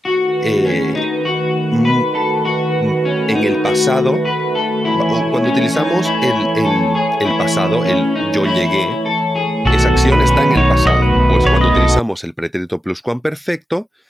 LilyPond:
<<
  \new Staff \with { instrumentName = "Pedal steel guitar" } { \time 4/4 \key b \mixolydian \tempo 4 = 100 r1 | r1 | r1 | r1 |
a'8. b'8. cis''8 dis''16 b'8. cis''16 dis''8. | }
  \new Staff \with { instrumentName = "Clean electric guitar" } { \time 4/4 \key b \mixolydian fis'4 cis'8 dis'8 fis'4 b'8 a'8 | fis'4 cis'8 dis'8 fis'4 b'8 a'8 | e'4 cis'8 dis'8 e'4 a'8 gis'8 | e'4 cis'8 dis'8 e'4 a'8 gis'8 |
fis'4 cis'8 dis'8 fis'4 b'8 a'8 | }
  \new Staff \with { instrumentName = "Analog synth pad" } { \time 4/4 \key b \mixolydian << { <dis fis' b'>1~ | <dis fis' b'>1 | <e cis'' gis''>1~ | <e cis'' gis''>1 |
<dis b fis'>1 | } \\ { a1~ | a1~ | a1~ | a1 |
a1 | } >> }
  \new Staff \with { instrumentName = "Clean electric guitar" } { \time 4/4 \key b \mixolydian r1 | r1 | r1 | r1 |
<b, dis fis b dis' a'>8 <fis b dis' a'>8 <b, dis fis b dis' a'>8 <fis b dis' a'>8 <fis b dis' a'>8 <fis b dis' a'>8 <b, dis fis b dis' a'>8 <fis b dis' a'>8 | }
  \new Staff \with { instrumentName = "Fingered electric bass" } { \clef bass \time 4/4 \key b \mixolydian r1 | r1 | r1 | r1 |
b,,8 b,,8. r16 b,,8 b,,8 b,,8 b,,8 b,,8 | }
>>